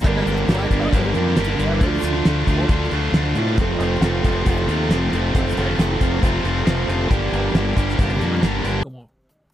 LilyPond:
<<
  \new Staff \with { instrumentName = "Twelve-string acoustic guitar" } { \time 4/4 \key g \minor \tempo 4 = 136 <g, d g bes d' bes'>4 <g, d g bes d' bes'>4 <g bes d' bes'>8 <g bes d' bes'>8 <g, d g bes d' bes'>8 <g bes d' bes'>8 | <d f d' f' a'>4 <d f d' f' a'>4 <f d' f' a'>8 <d' a'>8 <d f d' f' a'>8 <d' f' a'>8 | <f c' f' a'>4 <f c' f' a'>4 <f c' f' a'>8 <c' a'>8 <f c' f' a'>8 <c' f' a'>8 | <f c' f' a'>4 <f c' f' a'>4 <f c' f' a'>8 <c' f' a'>8 <f c' f' a'>8 <c' f' a'>8 |
<g, d g bes d' g'>4 <g, d g bes d' g'>4 <g bes d' g'>8 <g bes d' g'>8 <g, d g bes d' g'>8 <g bes d' g'>8 | }
  \new Staff \with { instrumentName = "Distorted electric guitar" } { \time 4/4 \key g \minor <g, d g bes d' g'>8 <g, d g bes d' g'>8 <g, d g bes d' g'>8 <g, d g bes d' g'>8 <g, d g bes d' g'>8 <g, d g bes d' g'>8 <g, d g bes d' g'>8 <g, d g bes d' g'>8 | <d a d' f'>8 <d a d' f'>8 <d a d' f'>8 <d a d' f'>8 <d a d' f'>8 <d a d' f'>8 <d a d' f'>8 <d a d' f'>8 | <f, c f a c' f'>8 <f, c f a c' f'>8 <f, c f a c' f'>8 <f, c f a c' f'>8 <f, c f a c' f'>8 <f, c f a c' f'>8 <f, c f a c' f'>8 <f, c f a c' f'>8 | <f, c f a c' f'>8 <f, c f a c' f'>8 <f, c f a c' f'>8 <f, c f a c' f'>8 <f, c f a c' f'>8 <f, c f a c' f'>8 <f, c f a c' f'>8 <f, c f a c' f'>8 |
<g, d g bes d' g'>8 <g, d g bes d' g'>8 <g, d g bes d' g'>8 <g, d g bes d' g'>8 <g, d g bes d' g'>8 <g, d g bes d' g'>8 <g, d g bes d' g'>8 <g, d g bes d' g'>8 | }
  \new Staff \with { instrumentName = "Fingered electric bass" } { \clef bass \time 4/4 \key g \minor g,,8 g,,8 g,,8 g,,8 g,,8 f,8 g,,8 g,,8 | d,8 d,8 d,8 d,8 d,8 d,8 d,8 a,8 | f,,8 f,,8 f,,8 f,,8 f,,8 ees,8 f,,8 f,,8 | f,,8 f,,8 f,,8 f,,8 f,,8 f,,8 f,,8 f,,8 |
g,,8 g,,8 g,,8 g,,8 g,,8 f,8 g,,8 g,,8 | }
  \new DrumStaff \with { instrumentName = "Drums" } \drummode { \time 4/4 <hh bd>8 hh8 <hh sn>8 <hh bd>8 <hh bd>8 hh16 sn16 <hh sn>8 hh8 | <hh bd>8 hh8 <hh sn>8 <hh bd>8 <hh bd>8 hh8 <hh sn>8 hh8 | <hh bd>8 hh8 <hh sn>8 <hh bd>8 <hh bd>8 hh8 <hh sn>8 hh8 | <hh bd>8 hh8 <hh sn>8 <hh bd>8 <hh bd>8 hh8 <hh sn>8 hh8 |
<hh bd>8 hh8 <hh sn>8 <hh bd>8 <hh bd>8 hh8 <hh sn>8 hh8 | }
>>